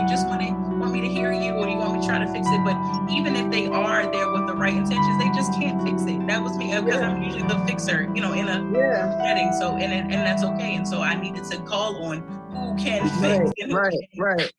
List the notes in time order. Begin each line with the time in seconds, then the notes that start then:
Already playing: C2 E4 F#4 E5 F#5
0.11 F#3
0.30 D4
0.50 E4
0.71 F#4
0.93 D5
1.15 F#4 E5
1.40 D5
1.61 E4 A5
1.85 F#3
2.05 A2
2.25 F#3
2.45 G1 B5
2.66 G3
2.88 D4
3.07 E4
3.29 G4
3.50 D5
3.71 E5 C6
3.92 D5
4.14 E4 D6
4.34 G3
4.56 D2
4.76 G3
4.96 G1 B5
5.18 F#3
5.38 C4
5.59 E4
5.79 F#4
6.00 E4
6.20 C4 A5
6.39 E4
6.59 C4
6.82 F#3
7.01 D2 C5
7.22 F#3
7.41 A1 D5
7.65 G3
7.86 C4
8.07 E4
8.28 G4
8.52 C5
8.73 G4 E5
8.96 C5
9.19 E4 F#5
9.42 G3
9.64 E2
9.89 G3
10.14 A1 E5
10.39 G3
10.63 B3
10.86 C#4
11.10 G4
11.34 B4
11.57 C#5
11.79 B4
12.05 C#4
12.28 G3
12.52 E2
12.76 G3
12.99 G1 B4
13.25 D2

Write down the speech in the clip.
You just want to want me to hear you, or you want me to try to fix it. But even if they are there with the right intentions, they just can't fix it. That was me because yeah. I'm usually the fixer, you know, in a yeah. setting. So and and that's okay. And so I needed to call on who can fix, right, right, can, right.